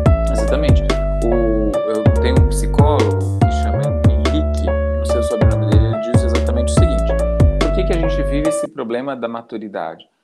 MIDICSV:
0, 0, Header, 1, 4, 480
1, 0, Start_track
1, 0, Tempo, 419580
1, 66, Time_signature, 4, 2, 24, 8
1, 9902, End_track
2, 0, Start_track
2, 0, Title_t, "Upright piano"
2, 0, Program_c, 0, 0
2, 66, Note_on_c, 0, 76, 98
2, 411, Note_off_c, 0, 76, 0
2, 435, Note_on_c, 0, 73, 85
2, 520, Note_off_c, 0, 73, 0
2, 549, Note_on_c, 0, 74, 83
2, 999, Note_off_c, 0, 74, 0
2, 1026, Note_on_c, 0, 76, 88
2, 1477, Note_off_c, 0, 76, 0
2, 1506, Note_on_c, 0, 73, 82
2, 1958, Note_off_c, 0, 73, 0
2, 1987, Note_on_c, 0, 74, 108
2, 2332, Note_off_c, 0, 74, 0
2, 2352, Note_on_c, 0, 73, 81
2, 2439, Note_off_c, 0, 73, 0
2, 2467, Note_on_c, 0, 70, 79
2, 3144, Note_off_c, 0, 70, 0
2, 3187, Note_on_c, 0, 69, 85
2, 3369, Note_off_c, 0, 69, 0
2, 3427, Note_on_c, 0, 70, 73
2, 3609, Note_off_c, 0, 70, 0
2, 3906, Note_on_c, 0, 77, 108
2, 4251, Note_off_c, 0, 77, 0
2, 4275, Note_on_c, 0, 73, 67
2, 4360, Note_off_c, 0, 73, 0
2, 4387, Note_on_c, 0, 74, 75
2, 4838, Note_off_c, 0, 74, 0
2, 4867, Note_on_c, 0, 76, 78
2, 5318, Note_off_c, 0, 76, 0
2, 5347, Note_on_c, 0, 73, 85
2, 5798, Note_off_c, 0, 73, 0
2, 5828, Note_on_c, 0, 74, 113
2, 6173, Note_off_c, 0, 74, 0
2, 6193, Note_on_c, 0, 73, 81
2, 6279, Note_off_c, 0, 73, 0
2, 6307, Note_on_c, 0, 74, 72
2, 6758, Note_off_c, 0, 74, 0
2, 6784, Note_on_c, 0, 76, 86
2, 6967, Note_off_c, 0, 76, 0
2, 7028, Note_on_c, 0, 73, 78
2, 7478, Note_off_c, 0, 73, 0
2, 7506, Note_on_c, 0, 74, 79
2, 7688, Note_off_c, 0, 74, 0
2, 7748, Note_on_c, 0, 76, 101
2, 8093, Note_off_c, 0, 76, 0
2, 8115, Note_on_c, 0, 73, 81
2, 8200, Note_off_c, 0, 73, 0
2, 8228, Note_on_c, 0, 74, 89
2, 8679, Note_off_c, 0, 74, 0
2, 8706, Note_on_c, 0, 76, 88
2, 9158, Note_off_c, 0, 76, 0
2, 9187, Note_on_c, 0, 73, 84
2, 9638, Note_off_c, 0, 73, 0
2, 9666, Note_on_c, 0, 74, 109
2, 9902, Note_off_c, 0, 74, 0
2, 9902, End_track
3, 0, Start_track
3, 0, Title_t, "808-style bass"
3, 0, Program_c, 1, 38
3, 66, Note_on_c, 1, 33, 106
3, 546, Note_on_c, 1, 34, 98
3, 564, Note_off_c, 1, 33, 0
3, 673, Note_on_c, 1, 33, 98
3, 690, Note_off_c, 1, 34, 0
3, 781, Note_off_c, 1, 33, 0
3, 786, Note_on_c, 1, 31, 102
3, 1941, Note_off_c, 1, 31, 0
3, 2354, Note_on_c, 1, 38, 104
3, 2693, Note_off_c, 1, 38, 0
3, 2706, Note_on_c, 1, 31, 100
3, 3167, Note_off_c, 1, 31, 0
3, 3186, Note_on_c, 1, 43, 102
3, 3878, Note_off_c, 1, 43, 0
3, 3907, Note_on_c, 1, 38, 108
3, 4273, Note_on_c, 1, 50, 101
3, 4290, Note_off_c, 1, 38, 0
3, 4449, Note_on_c, 1, 38, 100
3, 4466, Note_off_c, 1, 50, 0
3, 4617, Note_off_c, 1, 38, 0
3, 4626, Note_on_c, 1, 38, 104
3, 6021, Note_off_c, 1, 38, 0
3, 6194, Note_on_c, 1, 45, 105
3, 6533, Note_off_c, 1, 45, 0
3, 6546, Note_on_c, 1, 45, 103
3, 6777, Note_off_c, 1, 45, 0
3, 7026, Note_on_c, 1, 38, 105
3, 7717, Note_off_c, 1, 38, 0
3, 7746, Note_on_c, 1, 33, 109
3, 8227, Note_on_c, 1, 34, 97
3, 8244, Note_off_c, 1, 33, 0
3, 8353, Note_on_c, 1, 33, 102
3, 8371, Note_off_c, 1, 34, 0
3, 8461, Note_off_c, 1, 33, 0
3, 8466, Note_on_c, 1, 31, 104
3, 9620, Note_off_c, 1, 31, 0
3, 9902, End_track
4, 0, Start_track
4, 0, Title_t, "Drums"
4, 66, Note_on_c, 9, 36, 118
4, 66, Note_on_c, 9, 42, 84
4, 181, Note_off_c, 9, 36, 0
4, 181, Note_off_c, 9, 42, 0
4, 311, Note_on_c, 9, 42, 67
4, 425, Note_off_c, 9, 42, 0
4, 546, Note_on_c, 9, 42, 79
4, 661, Note_off_c, 9, 42, 0
4, 785, Note_on_c, 9, 42, 84
4, 786, Note_on_c, 9, 36, 100
4, 899, Note_off_c, 9, 42, 0
4, 900, Note_off_c, 9, 36, 0
4, 1024, Note_on_c, 9, 42, 75
4, 1026, Note_on_c, 9, 38, 126
4, 1138, Note_off_c, 9, 42, 0
4, 1140, Note_off_c, 9, 38, 0
4, 1392, Note_on_c, 9, 42, 80
4, 1507, Note_off_c, 9, 42, 0
4, 1986, Note_on_c, 9, 42, 86
4, 2101, Note_off_c, 9, 42, 0
4, 2231, Note_on_c, 9, 42, 68
4, 2345, Note_off_c, 9, 42, 0
4, 2354, Note_on_c, 9, 36, 90
4, 2467, Note_on_c, 9, 42, 79
4, 2468, Note_off_c, 9, 36, 0
4, 2582, Note_off_c, 9, 42, 0
4, 2705, Note_on_c, 9, 42, 84
4, 2706, Note_on_c, 9, 36, 101
4, 2819, Note_off_c, 9, 42, 0
4, 2821, Note_off_c, 9, 36, 0
4, 3186, Note_on_c, 9, 36, 94
4, 3190, Note_on_c, 9, 42, 69
4, 3300, Note_off_c, 9, 36, 0
4, 3304, Note_off_c, 9, 42, 0
4, 3427, Note_on_c, 9, 38, 106
4, 3427, Note_on_c, 9, 42, 88
4, 3541, Note_off_c, 9, 38, 0
4, 3541, Note_off_c, 9, 42, 0
4, 3557, Note_on_c, 9, 42, 70
4, 3668, Note_on_c, 9, 46, 60
4, 3671, Note_off_c, 9, 42, 0
4, 3783, Note_off_c, 9, 46, 0
4, 3906, Note_on_c, 9, 42, 86
4, 3907, Note_on_c, 9, 36, 115
4, 4021, Note_off_c, 9, 36, 0
4, 4021, Note_off_c, 9, 42, 0
4, 4151, Note_on_c, 9, 42, 67
4, 4265, Note_off_c, 9, 42, 0
4, 4387, Note_on_c, 9, 42, 82
4, 4501, Note_off_c, 9, 42, 0
4, 4625, Note_on_c, 9, 42, 87
4, 4626, Note_on_c, 9, 36, 103
4, 4739, Note_off_c, 9, 42, 0
4, 4741, Note_off_c, 9, 36, 0
4, 4864, Note_on_c, 9, 42, 78
4, 4866, Note_on_c, 9, 38, 124
4, 4978, Note_off_c, 9, 42, 0
4, 4981, Note_off_c, 9, 38, 0
4, 5233, Note_on_c, 9, 42, 82
4, 5347, Note_off_c, 9, 42, 0
4, 5827, Note_on_c, 9, 42, 84
4, 5941, Note_off_c, 9, 42, 0
4, 6071, Note_on_c, 9, 42, 68
4, 6185, Note_off_c, 9, 42, 0
4, 6194, Note_on_c, 9, 36, 91
4, 6307, Note_on_c, 9, 42, 82
4, 6308, Note_off_c, 9, 36, 0
4, 6421, Note_off_c, 9, 42, 0
4, 6545, Note_on_c, 9, 42, 87
4, 6546, Note_on_c, 9, 36, 105
4, 6659, Note_off_c, 9, 42, 0
4, 6661, Note_off_c, 9, 36, 0
4, 7026, Note_on_c, 9, 36, 98
4, 7030, Note_on_c, 9, 42, 68
4, 7140, Note_off_c, 9, 36, 0
4, 7144, Note_off_c, 9, 42, 0
4, 7266, Note_on_c, 9, 38, 110
4, 7266, Note_on_c, 9, 42, 90
4, 7381, Note_off_c, 9, 38, 0
4, 7381, Note_off_c, 9, 42, 0
4, 7397, Note_on_c, 9, 42, 71
4, 7512, Note_off_c, 9, 42, 0
4, 7747, Note_on_c, 9, 36, 118
4, 7747, Note_on_c, 9, 42, 85
4, 7861, Note_off_c, 9, 36, 0
4, 7861, Note_off_c, 9, 42, 0
4, 7991, Note_on_c, 9, 42, 69
4, 8105, Note_off_c, 9, 42, 0
4, 8227, Note_on_c, 9, 42, 79
4, 8342, Note_off_c, 9, 42, 0
4, 8464, Note_on_c, 9, 42, 87
4, 8466, Note_on_c, 9, 36, 104
4, 8579, Note_off_c, 9, 42, 0
4, 8580, Note_off_c, 9, 36, 0
4, 8703, Note_on_c, 9, 42, 78
4, 8706, Note_on_c, 9, 38, 127
4, 8818, Note_off_c, 9, 42, 0
4, 8820, Note_off_c, 9, 38, 0
4, 9072, Note_on_c, 9, 42, 83
4, 9187, Note_off_c, 9, 42, 0
4, 9666, Note_on_c, 9, 42, 84
4, 9780, Note_off_c, 9, 42, 0
4, 9902, End_track
0, 0, End_of_file